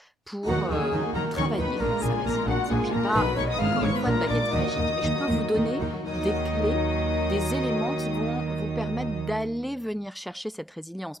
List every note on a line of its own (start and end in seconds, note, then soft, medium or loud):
0.43 0.57 F#3 medium
0.43 1.75 D#4 medium
0.43 1.76 F#4 medium
0.43 0.68 F#4 medium
0.43 1.77 A#4 medium
0.47 0.56 D#2 medium
0.47 0.68 D#3 medium
0.47 0.56 D#3 medium
0.47 0.58 D#4 medium
0.47 0.69 F#5 loud
0.58 0.70 A#3 medium
0.58 0.70 F#4 medium
0.69 0.78 D#2 medium
0.69 0.78 D#3 medium
0.69 0.90 D#3 medium
0.69 0.81 F#3 medium
0.69 0.82 D#4 medium
0.69 1.13 G#4 medium
0.69 1.14 G#5 medium
0.81 0.92 A#3 medium
0.81 0.92 F#4 medium
0.92 1.01 D#2 medium
0.92 1.12 D#3 medium
0.92 1.01 D#3 medium
0.92 1.03 F#3 medium
0.92 1.03 D#4 medium
1.02 1.14 A#3 medium
1.02 1.14 F#4 medium
1.13 1.22 D#2 medium
1.13 1.22 D#3 medium
1.13 1.35 D#3 medium
1.13 1.25 F#3 medium
1.13 1.25 D#4 medium
1.13 1.35 A#4 medium
1.13 1.23 A#5 loud
1.24 1.36 A#3 medium
1.24 1.37 F#4 medium
1.35 1.44 D#2 medium
1.35 1.45 D#3 medium
1.35 1.57 D#3 medium
1.35 1.47 F#3 medium
1.35 1.46 D#4 medium
1.35 1.41 C#5 medium
1.35 1.46 C#6 loud
1.46 1.59 A#3 medium
1.46 1.58 F#4 medium
1.58 1.67 D#2 medium
1.58 1.67 D#3 medium
1.58 1.79 D#3 medium
1.58 1.70 F#3 medium
1.58 1.70 D#4 medium
1.58 1.82 B4 medium
1.58 1.81 B5 medium
1.69 1.79 A#3 medium
1.69 1.81 F#4 medium
1.77 1.91 A#3 medium
1.77 3.08 D4 medium
1.77 1.91 D4 medium
1.77 3.09 F4 medium
1.77 3.10 G#4 medium
1.77 2.03 A#4 loud
1.81 1.89 A#1 medium
1.81 1.89 A#2 medium
1.81 2.01 A#2 medium
1.81 2.03 A#5 loud
1.90 2.03 G#3 medium
1.90 2.02 F4 medium
2.01 2.11 A#1 medium
2.01 2.11 A#2 medium
2.01 2.24 A#2 medium
2.01 2.14 A#3 medium
2.01 2.14 D4 medium
2.01 2.24 G#4 medium
2.01 2.26 G#5 loud
2.13 2.25 G#3 medium
2.13 2.25 F4 medium
2.24 2.33 A#1 medium
2.24 2.34 A#2 medium
2.24 2.46 A#2 medium
2.24 2.36 A#3 medium
2.24 2.35 D4 medium
2.24 2.49 A#4 medium
2.24 2.48 A#5 loud
2.34 2.48 G#3 medium
2.34 2.47 F4 medium
2.46 2.55 A#1 medium
2.46 2.56 A#2 medium
2.46 2.68 A#2 medium
2.46 2.59 A#3 medium
2.46 2.58 D4 medium
2.46 2.52 G#4 medium
2.46 2.70 F#5 loud
2.51 2.69 F#4 medium
2.57 2.70 G#3 medium
2.57 2.69 F4 medium
2.68 2.78 A#1 medium
2.68 2.78 A#2 medium
2.68 2.90 A#2 medium
2.68 2.80 A#3 medium
2.68 2.79 D4 medium
2.68 2.92 G#4 medium
2.68 2.93 G#5 loud
2.79 2.92 G#3 medium
2.79 2.91 F4 medium
2.91 3.00 A#1 medium
2.91 3.01 A#2 medium
2.91 3.13 A#2 medium
2.91 3.03 A#3 medium
2.91 3.03 D4 medium
2.91 3.13 A#4 medium
2.91 3.15 A#5 loud
3.03 3.15 G#3 medium
3.03 3.14 F4 medium
3.11 3.22 B1 medium
3.11 3.25 D#3 medium
3.11 3.53 B3 medium
3.11 3.55 D#4 medium
3.11 3.25 D#4 medium
3.11 3.58 F#4 medium
3.11 3.35 B4 loud
3.11 3.37 B5 loud
3.15 3.23 B2 medium
3.15 3.35 B2 medium
3.26 3.37 F#3 medium
3.26 3.37 F#4 medium
3.36 3.45 B1 medium
3.36 3.58 B2 medium
3.36 3.46 B2 medium
3.36 3.48 D#3 medium
3.36 3.48 D#4 medium
3.36 3.49 C#5 medium
3.36 3.42 C#6 loud
3.47 3.60 F#3 medium
3.47 3.59 F#4 medium
3.47 3.60 D#5 medium
3.47 3.60 D#6 loud
3.54 4.02 B3 medium
3.54 4.03 D#4 medium
3.54 4.03 G#4 medium
3.58 3.68 G#1 medium
3.58 3.80 G#2 medium
3.58 3.68 G#2 medium
3.58 3.71 G#3 medium
3.58 3.70 D#4 medium
3.58 3.81 F5 loud
3.58 3.83 F6 loud
3.70 3.83 B3 medium
3.70 3.82 F4 medium
3.81 3.91 G#1 medium
3.81 4.03 G#2 medium
3.81 3.91 G#2 medium
3.81 3.94 G#3 medium
3.81 3.94 D#4 medium
3.81 3.93 C#5 medium
3.81 3.95 C#6 loud
3.93 4.06 B3 medium
3.93 4.06 F4 medium
3.93 4.06 B4 medium
3.93 4.06 B5 medium
4.01 4.46 A#3 medium
4.01 4.16 A#3 medium
4.01 4.51 D4 medium
4.01 4.16 D4 medium
4.01 4.51 G#4 medium
4.01 4.28 A#4 medium
4.06 4.14 A#1 medium
4.06 4.27 A#2 medium
4.06 4.14 A#2 medium
4.06 4.29 A#5 loud
4.17 4.29 G#3 medium
4.17 4.29 F4 medium
4.29 4.38 A#1 medium
4.29 4.51 A#2 medium
4.29 4.38 A#2 medium
4.29 4.42 A#3 medium
4.29 4.41 D4 medium
4.29 4.52 D5 medium
4.29 4.53 D6 loud
4.41 4.53 G#3 medium
4.41 4.54 F4 medium
4.48 6.00 A#3 medium
4.48 6.01 D#4 medium
4.48 6.01 F#4 medium
4.52 4.62 D#2 medium
4.52 4.75 D#3 medium
4.52 4.62 D#3 medium
4.52 4.64 A#3 medium
4.52 4.65 D#4 medium
4.52 5.77 D#5 loud
4.52 5.80 D#6 loud
4.65 4.78 F#3 medium
4.65 4.78 F#4 medium
4.77 4.86 D#2 medium
4.77 5.00 D#3 medium
4.77 4.87 D#3 medium
4.77 4.90 A#3 medium
4.77 4.91 D#4 medium
4.90 5.03 F#3 medium
4.90 5.03 F#4 medium
5.02 5.10 D#2 medium
5.02 5.25 D#3 medium
5.02 5.12 D#3 medium
5.02 5.14 A#3 medium
5.02 5.15 D#4 medium
5.14 5.27 F#3 medium
5.14 5.28 F#4 medium
5.27 5.36 D#2 medium
5.27 5.51 D#3 medium
5.27 5.37 D#3 medium
5.27 5.41 A#3 medium
5.27 5.41 D#4 medium
5.40 5.54 F#3 medium
5.40 5.54 F#4 medium
5.53 5.62 D#2 medium
5.53 5.77 D#3 medium
5.53 5.63 D#3 medium
5.53 5.66 A#3 medium
5.53 5.66 D#4 medium
5.66 5.80 F#3 medium
5.66 5.80 F#4 medium
5.79 5.89 D#2 medium
5.79 5.88 D#3 medium
5.79 6.04 D#3 medium
5.79 5.93 A#3 medium
5.79 5.93 D#4 medium
5.93 6.05 F#3 medium
5.93 6.07 F#4 medium
6.05 9.19 D#2 medium
6.05 9.19 D#3 medium
6.05 9.20 D#3 medium
6.05 9.18 F#3 medium
6.05 9.19 D#4 medium
6.05 9.18 D#5 medium
6.05 9.19 D#6 medium
6.14 9.26 A#3 medium
6.21 9.33 D#4 medium
6.28 9.40 F#4 medium
6.35 9.47 D#5 medium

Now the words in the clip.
pour travailler sa résilience? Alors j'ai pas encore une fois de baguette magique, mais je peux vous donner des clés des éléments qui vont vous permettre d'aller venir chercher cette résilience.